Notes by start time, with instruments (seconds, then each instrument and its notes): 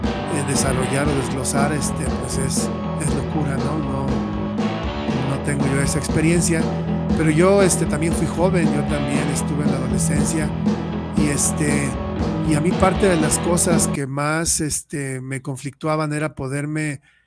0.02 fingered electric bass G1, overdriven electric guitar G2 D3, transistor combo organ D4 G4 D5, kick, snare, crash
0.07 overdriven electric guitar G3
0.26 transistor combo organ D4 G4 D5
0.54 fingered electric bass G1, overdriven electric guitar G2 D3, transistor combo organ E4 G#4 B4, snare, crash
0.66 fingered electric bass E1, overdriven electric guitar E2 B2, kick
0.80 fingered electric bass G1, overdriven electric guitar G2 D3 G3
1.05 fingered electric bass E1, overdriven electric guitar E3 G#3, transistor combo organ E4 G#4 B4, kick, snare, crash
1.09 overdriven electric guitar B3
1.29 fingered electric bass E1, overdriven electric guitar E3 G#3
1.54 fingered electric bass E1, overdriven electric guitar E3, transistor combo organ E4 G#4 C#5, snare, crash
1.58 overdriven electric guitar G#3
1.80 fingered electric bass E1, overdriven electric guitar E3 G#3, kick
2.03 fingered electric bass E1, overdriven electric guitar E3 G#3, transistor combo organ E4 G#4 C#5, kick, snare, crash
2.32 overdriven electric guitar E3 G#3, kick
2.56 fingered electric bass E1, overdriven electric guitar E3 G#3, transistor combo organ E4 G#4 C#5, snare, crash
2.82 fingered electric bass E1, overdriven electric guitar E3 G#3
3.05 fingered electric bass E1, overdriven electric guitar E3 G#3, transistor combo organ E4 G#4 B4, kick, snare, crash
3.31 fingered electric bass E1, overdriven electric guitar E3 G#3
3.57 fingered electric bass E1, overdriven electric guitar E3 G#3, transistor combo organ E4 G#4 C#5, snare, crash
3.82 fingered electric bass E1, overdriven electric guitar E3 G#3, kick
4.07 fingered electric bass G#1, overdriven electric guitar E3 G#3, transistor combo organ E4 G#4 C#5, kick, snare, crash
4.33 overdriven electric guitar E3 G#3, transistor combo organ F#5, kick
4.57 fingered electric bass A1, overdriven electric guitar A2 E3, transistor combo organ E4 A4 E5 G#5, snare, crash
4.62 overdriven electric guitar A3
4.82 fingered electric bass D2, overdriven electric guitar D3 A3, transistor combo organ D4 A4 D5 A5, kick
4.87 overdriven electric guitar D4
5.07 fingered electric bass E1, overdriven electric guitar E3 G#3 B3, transistor combo organ E4 G#4 B4, snare, crash
5.33 fingered electric bass E1, overdriven electric guitar E3 G#3
5.59 fingered electric bass E1, overdriven electric guitar E3 G#3, transistor combo organ E4 G#4 C#5, snare, crash
5.84 fingered electric bass E1, overdriven electric guitar E3 G#3, kick
6.08 fingered electric bass E1, overdriven electric guitar E3 G#3, transistor combo organ E4 G#4 B4, kick, snare, crash
6.34 overdriven electric guitar E3 G#3, kick
6.58 fingered electric bass E1, overdriven electric guitar E3 G#3, transistor combo organ E4 G#4 B4, snare, crash
6.84 fingered electric bass E1, overdriven electric guitar E3
6.88 overdriven electric guitar G#3
7.09 fingered electric bass E1, overdriven electric guitar E3, transistor combo organ E4 G#4 B4, kick, snare, crash
7.13 overdriven electric guitar G#3
7.35 fingered electric bass E1, overdriven electric guitar E3 G#3
7.59 fingered electric bass E1, overdriven electric guitar E3 G#3, transistor combo organ E4 G#4 B4, snare, crash
7.85 fingered electric bass E1, overdriven electric guitar E3 G#3, kick
8.10 fingered electric bass E1, overdriven electric guitar E3 G#3, transistor combo organ E4 G#4 B4, kick, snare, crash
8.37 overdriven electric guitar E3 G#3, kick
8.60 fingered electric bass C#2, overdriven electric guitar E3 G#3, transistor combo organ E4 G#4 B4, snare, crash
8.87 fingered electric bass D2, overdriven electric guitar D3 A3 D4, transistor combo organ D4 A4 D5, kick
9.12 fingered electric bass E1, overdriven electric guitar E3 G#3 B3, transistor combo organ E4 G#4 B4, snare, crash
9.38 fingered electric bass E1, overdriven electric guitar E3 G#3
9.64 fingered electric bass E1, overdriven electric guitar E3 G#3, transistor combo organ E4 G#4 B4, snare, crash
9.90 fingered electric bass E1, overdriven electric guitar E3 G#3, kick
10.16 fingered electric bass E1, overdriven electric guitar E3 G#3, transistor combo organ E4 G#4 B4, kick, snare, crash
10.41 overdriven electric guitar E3 G#3, kick
10.65 fingered electric bass E1, overdriven electric guitar E3 G#3, transistor combo organ E4 G#4 B4, snare, crash
10.92 fingered electric bass E1, overdriven electric guitar E3 G#3
11.16 fingered electric bass E1, overdriven electric guitar E3 G#3, transistor combo organ E4 G#4 C#5, kick, snare, crash
11.42 fingered electric bass E1, overdriven electric guitar E3 G#3
11.67 fingered electric bass E1, overdriven electric guitar E3 G#3, transistor combo organ E4 G#4 C#5, snare, crash
11.93 fingered electric bass E1, overdriven electric guitar E3 G#3, kick
12.18 fingered electric bass G#1, overdriven electric guitar E3 G#3, transistor combo organ E4 G#4 B4, kick, snare, crash
12.45 overdriven electric guitar E3 G#3, kick
12.69 fingered electric bass A1, overdriven electric guitar A2 E3 A3, transistor combo organ E4 A4 E5, snare, crash
12.95 fingered electric bass D2, overdriven electric guitar D3 A3 D4, transistor combo organ D4 A4 D5, kick
13.20 fingered electric bass E1, overdriven electric guitar E3 G#3 B3, transistor combo organ E4, snare, crash
13.25 transistor combo organ G#4 B4
13.46 fingered electric bass E1, overdriven electric guitar E3 G#3
13.70 fingered electric bass E1, overdriven electric guitar E3 G#3, transistor combo organ E4, snare, crash
13.75 transistor combo organ G#4 C#5